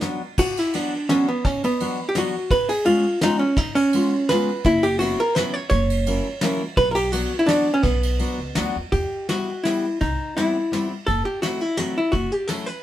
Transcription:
Already playing: hollow-body jazz guitar D4
0.01 steel-string acoustic guitar F#3 B3 D4 F#4, snare, ride
0.38 hollow-body jazz guitar F#4, kick, crash
0.57 hollow-body jazz guitar E4, ride
0.73 steel-string acoustic guitar F#3 B3 D4 F#4, hollow-body jazz guitar D4, ride
1.09 steel-string acoustic guitar F#3 B3 D4 F#4, hollow-body jazz guitar C#4, snare, ride
1.28 hollow-body jazz guitar B3
1.45 hollow-body jazz guitar C#4, kick, ride
1.63 hollow-body jazz guitar B3, ride
1.80 steel-string acoustic guitar F#3 B3 D4 F#4, ride
2.09 hollow-body jazz guitar G4
2.15 steel-string acoustic guitar F#3 B3 D4 F#4, hollow-body jazz guitar F#4, snare, ride
2.51 hollow-body jazz guitar B4, kick, ride
2.69 hollow-body jazz guitar G#4, ride
2.85 steel-string acoustic guitar G#3 B3 C#4 F4, hollow-body jazz guitar F4, ride
3.21 steel-string acoustic guitar G#3 B3 C#4 F4, hollow-body jazz guitar D#4, snare, ride
3.39 hollow-body jazz guitar C#4
3.56 hollow-body jazz guitar D#4, kick, ride
3.75 hollow-body jazz guitar C#4, ride
3.93 steel-string acoustic guitar G#3 B3 C#4 F4, ride
4.29 steel-string acoustic guitar G#3 B3 C#4 F4, hollow-body jazz guitar B4, snare, ride
4.64 upright bass F#1, hollow-body jazz guitar E4, kick, ride
4.83 hollow-body jazz guitar G4, ride
4.99 steel-string acoustic guitar F#3 B3 C#4 E4, hollow-body jazz guitar F#4, ride
5.20 hollow-body jazz guitar A#4
5.35 steel-string acoustic guitar F#3 B3 C#4 E4, hollow-body jazz guitar B4, snare, ride
5.54 hollow-body jazz guitar C#5
5.70 upright bass F#1, hollow-body jazz guitar C#5, kick, ride
5.90 ride
6.06 steel-string acoustic guitar F#3 A#3 C#4 E4, ride
6.41 steel-string acoustic guitar F#3 A#3 C#4 E4, snare, ride
6.77 upright bass B1, hollow-body jazz guitar B4, kick, ride
6.91 hollow-body jazz guitar G4 A#4
6.96 ride
7.12 steel-string acoustic guitar F#3 B3 D4 F#4, hollow-body jazz guitar F#4, ride
7.39 hollow-body jazz guitar E4
7.47 steel-string acoustic guitar F#3 B3 D4 F#4, hollow-body jazz guitar D4, snare, ride
7.74 hollow-body jazz guitar C#4
7.83 upright bass B1, hollow-body jazz guitar B3, kick, ride
8.03 ride
8.19 steel-string acoustic guitar F#3 B3 D4 F#4, ride
8.38 upright bass C#2
8.55 upright bass D2, steel-string acoustic guitar F#3 B3 D4 F#4, snare, ride
8.76 upright bass E2
8.92 upright bass E2, hollow-body jazz guitar G4, kick, ride
9.29 steel-string acoustic guitar G3 B3 E4 G4, hollow-body jazz guitar F#4, snare, ride
9.64 steel-string acoustic guitar G3 B3 E4 G4, hollow-body jazz guitar E4, snare, ride
10.01 upright bass C2, hollow-body jazz guitar D#4, kick, ride
10.37 steel-string acoustic guitar G3 B3 C4 E4, hollow-body jazz guitar E4, snare, ride
10.72 steel-string acoustic guitar G3 B3 C4 E4, snare, ride
11.07 upright bass F#1, hollow-body jazz guitar A4, kick, ride
11.25 hollow-body jazz guitar G4
11.42 steel-string acoustic guitar F#3 A3 C4 E4, hollow-body jazz guitar F#4, snare, ride
11.61 hollow-body jazz guitar E4
11.77 steel-string acoustic guitar F#3 A3 C4 E4, hollow-body jazz guitar F#4, snare, ride
11.98 hollow-body jazz guitar E4
12.12 upright bass F#1, hollow-body jazz guitar F#4, kick, ride
12.32 hollow-body jazz guitar G4
12.48 steel-string acoustic guitar F#3 A3 C#4 E4, hollow-body jazz guitar A4, snare, ride
12.66 hollow-body jazz guitar B4

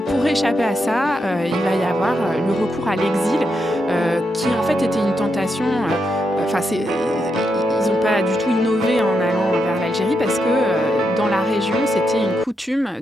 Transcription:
0.06 steel-string acoustic guitar G2 D3 G3 B3 D4 G4, bassoon G2
0.55 steel-string acoustic guitar G3 B3 D4 G4
0.80 steel-string acoustic guitar G3 B3 D4 G4
1.05 steel-string acoustic guitar G3 B3 D4 G4
1.28 steel-string acoustic guitar G3 B3 D4 G4
1.51 clean electric guitar E2 B2, bassoon E2, steel-string acoustic guitar E3 B3 E4 F#4
2.01 steel-string acoustic guitar E3 B3 E4 F#4
2.26 steel-string acoustic guitar B3 E4 F#4
2.50 steel-string acoustic guitar E3 B3 E4 F#4
2.97 bassoon E2, steel-string acoustic guitar E3 A3 C#4 A4, clean electric guitar E4
3.46 steel-string acoustic guitar E3 A3 C#4 A4
3.71 steel-string acoustic guitar A3 C#4 A4
3.94 steel-string acoustic guitar E3 A3 C#4 A4
4.44 steel-string acoustic guitar F#2 C#3 F#3 A3 C#4 A4, bassoon F#2, clean electric guitar F#4
4.92 steel-string acoustic guitar F#3 A3 C#4 A4
5.17 steel-string acoustic guitar F#3 A3 C#4 A4
5.41 steel-string acoustic guitar F#3 A3 C#4 A4
5.65 steel-string acoustic guitar F#3 A3 C#4 A4
5.88 steel-string acoustic guitar G2 D3 G3 B3 D4 G4, bassoon G2
6.37 steel-string acoustic guitar G3 B3 D4 G4
6.86 clean electric guitar E2 B2, bassoon E2, steel-string acoustic guitar E3 B3 D4 G#4
7.11 steel-string acoustic guitar B3 D4 G#4
7.34 clean electric guitar A2 E3, bassoon A2, steel-string acoustic guitar A3 B3 E4 A4
7.82 steel-string acoustic guitar A3 B3 E4 A4
8.08 clean electric guitar A2 E3 A3, steel-string acoustic guitar B3 E4 A4
8.32 steel-string acoustic guitar A3 B3 E4 A4
8.57 steel-string acoustic guitar B3 E4 A4
8.80 clean electric guitar A2 E3, bassoon A2, steel-string acoustic guitar A3 B3 E4 A4
9.29 steel-string acoustic guitar A3 B3 E4 A4
9.52 clean electric guitar E3 A3, steel-string acoustic guitar B3 E4 A4
9.57 clean electric guitar A2
9.77 steel-string acoustic guitar A3 B3 E4 A4
10.25 clean electric guitar A2 E3, bassoon A2, steel-string acoustic guitar A3 B3 E4 A4
10.73 steel-string acoustic guitar A3 B3 E4 A4
10.99 clean electric guitar E3 A3, steel-string acoustic guitar B3 E4 A4
11.03 clean electric guitar A2
11.22 steel-string acoustic guitar A3 B3 E4 A4
11.71 clean electric guitar A2 E3, bassoon A2, steel-string acoustic guitar A3 B3 E4 A4
12.21 steel-string acoustic guitar A3 B3 E4 A4

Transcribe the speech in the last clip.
pour échapper à ça, euh, il va y avoir euh, le recours à l'exil, euh, qui en fait était une tentation. Enfin, ils n'ont pas du tout innové en allant vers l'Algérie parce que dans la région, c'était une coutume